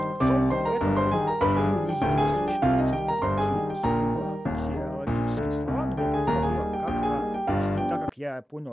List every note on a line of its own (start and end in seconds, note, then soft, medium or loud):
0.00 0.19 C5 medium
0.00 0.19 C6 loud
0.20 0.46 C2 loud
0.20 0.47 C3 loud
0.20 0.49 D5 medium
0.20 0.49 D6 loud
0.50 0.67 D#3 medium
0.50 0.68 G3 medium
0.50 0.68 D#4 medium
0.50 0.65 C5 medium
0.50 0.66 C6 loud
0.65 0.95 A#4 medium
0.65 0.94 A#5 loud
0.81 1.07 G1 loud
0.81 1.07 G2 loud
0.97 1.11 C5 medium
0.97 1.12 C6 loud
1.11 1.28 D#3 medium
1.11 1.28 G3 medium
1.11 1.29 D#4 medium
1.11 1.26 G#4 medium
1.11 1.27 G#5 loud
1.27 1.42 A#4 medium
1.27 1.42 A#5 loud
1.41 1.67 G1 loud
1.41 1.67 G2 loud
1.41 1.56 B4 loud
1.41 1.56 B5 loud
1.57 1.85 G#4 medium
1.57 1.81 G#5 loud
1.72 1.89 F3 medium
1.72 1.89 G3 medium
1.72 1.89 D4 medium
1.89 2.02 G4 medium
1.89 2.00 G5 medium
2.02 2.28 D1 medium
2.02 2.28 D2 loud
2.02 2.17 G4 medium
2.02 2.17 G5 loud
2.18 2.46 G#4 medium
2.18 2.42 G#5 loud
2.32 2.49 F3 medium
2.32 2.49 G3 medium
2.32 2.50 D4 medium
2.48 2.62 G4 medium
2.48 2.63 G5 loud
2.62 2.88 C2 loud
2.62 2.88 C3 loud
2.62 2.77 F4 medium
2.62 2.78 F5 loud
2.78 2.92 D#4 medium
2.78 2.93 D#5 loud
2.93 3.09 D#3 medium
2.93 3.10 G3 medium
2.93 3.10 D#4 medium
2.93 3.08 G4 medium
2.93 3.08 G5 loud
3.08 3.23 A#4 medium
3.08 3.23 A#5 loud
3.22 3.48 G1 medium
3.22 3.48 G2 medium
3.22 3.37 C5 medium
3.22 3.38 C6 loud
3.38 3.67 G#4 medium
3.38 3.62 G#5 loud
3.54 3.70 D#3 medium
3.54 3.70 G3 medium
3.54 3.71 D#4 medium
3.70 3.84 G4 medium
3.70 3.83 G5 medium
3.83 4.09 A#1 medium
3.83 4.09 A#2 loud
3.83 5.63 A#4 medium
3.83 5.63 G5 medium
3.83 5.62 A#5 loud
4.15 4.31 D#3 medium
4.15 4.32 G3 medium
4.15 4.32 D#4 medium
4.45 4.71 D#1 medium
4.45 4.71 D#2 medium
4.76 4.92 D#3 soft
4.76 4.93 G3 medium
4.76 4.93 D#4 medium
5.07 5.32 A#1 medium
5.07 5.32 A#2 loud
5.37 5.59 D2 medium
5.37 5.59 D3 medium
5.68 5.90 C2 medium
5.68 5.90 C3 medium
5.97 6.20 D2 medium
5.97 6.20 D3 medium
5.97 6.12 G4 medium
5.97 6.12 G5 medium
6.14 6.28 G#4 medium
6.14 6.28 G#5 medium
6.27 6.53 D#1 medium
6.27 6.53 D#2 medium
6.27 6.42 A#4 medium
6.27 6.42 A#5 loud
6.42 6.71 G#4 medium
6.42 6.71 G#5 medium
6.57 6.74 G3 medium
6.57 6.74 A#3 medium
6.57 6.75 D#4 medium
6.73 6.87 G4 medium
6.73 6.86 G5 medium
6.87 7.13 A#1 medium
6.87 7.13 A#2 medium
6.87 7.02 G4 medium
6.87 7.03 G5 medium
7.03 7.31 G#4 medium
7.03 7.32 G#5 loud
7.18 7.34 G3 medium
7.18 7.35 A#3 medium
7.18 7.35 D#4 medium
7.34 7.49 G4 medium
7.34 7.49 G5 medium
7.47 7.74 G1 medium
7.47 7.74 G2 loud
7.47 7.77 F4 medium
7.47 7.77 D5 medium
7.47 7.72 F5 medium
7.78 7.95 F3 soft
7.78 7.95 B3 soft
7.78 7.95 D4 medium
7.78 8.09 G4 medium
7.78 8.09 D5 medium
7.78 8.09 G5 medium